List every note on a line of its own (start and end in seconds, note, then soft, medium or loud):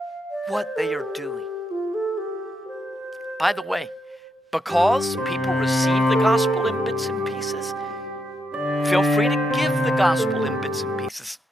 0.31 0.55 D5 medium
0.53 0.78 C5 medium
0.76 1.01 A4 medium
1.00 1.22 G4 medium
1.22 1.72 G4 medium
1.71 1.95 F4 medium
1.94 2.19 A4 medium
2.18 2.67 G4 medium
2.68 4.15 C5 medium
4.69 5.20 G2 medium
4.69 5.15 G4 medium
4.69 6.64 G4 medium
5.17 6.66 C3 medium
5.17 6.17 C5 medium
5.17 5.91 C5 medium
5.83 8.29 D5 medium
5.91 8.55 C5 medium
6.15 6.65 A4 medium
6.64 8.07 G2 medium
6.64 8.06 G4 medium
6.64 6.71 G4 medium
6.72 6.79 G4 soft
6.79 6.88 G4 soft
6.88 6.95 G4 soft
6.95 7.03 G4 soft
7.03 7.10 G4 soft
7.10 7.17 G4 soft
7.18 7.24 G4 soft
7.25 7.32 G4 soft
7.32 7.40 G4 soft
7.40 7.47 G4 soft
7.47 7.54 G4 soft
7.54 7.62 G4 soft
7.62 7.69 G4 soft
7.69 7.76 G4 soft
7.76 7.82 G4 soft
7.83 7.90 G4 soft
7.90 10.47 G4 soft
8.54 9.51 D3 medium
8.54 9.27 D5 medium
8.54 11.00 D5 medium
9.25 9.48 C5 medium
9.25 9.50 C5 medium
9.48 10.23 C3 medium
9.48 10.21 C5 medium
9.48 11.09 C5 medium
10.19 10.47 A2 medium
10.19 10.37 A4 medium
10.19 10.39 A4 medium
10.38 10.46 A4 medium
10.38 11.09 A4 soft
10.45 11.09 G2 medium
10.45 11.09 G4 medium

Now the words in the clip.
what they are doing. By the way, because people receive the gospel in bits and pieces, Feel free to give the gospel in bits and pieces.